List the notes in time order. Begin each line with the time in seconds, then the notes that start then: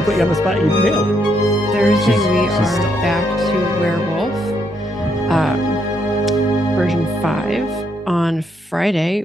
Already playing: G4 C#5 D#5
0.07 G#1 G#2 A#4
0.28 G4 C#5
0.49 G#1 G#2
0.69 G4 C#5 D#6
0.90 G#1 G#2 G#4 D#6
1.13 G#4 C5
1.25 C#6
1.33 G#1 G#2 C6
1.56 G#4 C5
1.69 A#5
1.77 G#1 G#2 C5 C6
2.00 G#4 C5 C#6
2.23 G#1 G#2 D#5 C6
2.47 G#4 C5
2.60 G#5
2.69 G#1 G#2 G4 C#5 A#5
2.94 G4 C#5 A#5
3.17 G#1 G#2 C5 D#5
3.42 G4 C#5
3.68 G#1 G#2
3.94 G4 C#5
4.21 G#1 G#2 A#4
4.51 G4 C#5
4.78 G#1 G#2 C4 G#4 D#5 G#5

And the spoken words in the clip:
put you on the spot, you'd nail it. Thursday, She's- we she's are stalling. back to werewolf. Mhm. um, version five. On Friday,